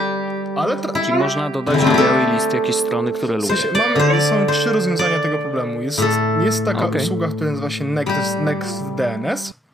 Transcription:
Already playing: D3 G3 G4 A4 C5
0.95 E4
1.26 G4
1.67 C3 D3
1.74 E3
1.78 G3 A3
1.84 C4 D4
1.90 E4 G4
1.98 A4
3.49 C5
3.75 D5
3.96 D3 D5
4.48 C5
4.99 D5
5.98 A2
6.02 A4
8.06 G3 G4
8.77 E4

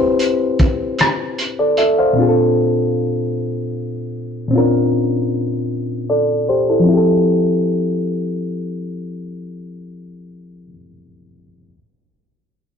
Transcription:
Already playing: C4 E4 G4 B4 C5
0.19 closed hi-hat
0.59 kick, closed hi-hat
0.99 cross-stick, closed hi-hat
1.38 closed hi-hat
1.59 A4 D5
1.77 A4 E5, closed hi-hat
1.99 C5 F5
2.13 A#2 C4
2.18 D4 F4
2.22 G#4
2.29 A4
4.49 A#2 C4
4.53 C#4 F4
4.58 D4 A#4
6.10 A4 D5
6.49 G4 C5
6.69 E4 A4
6.80 F3
6.84 C4
6.89 E4
6.93 G4
6.97 A4

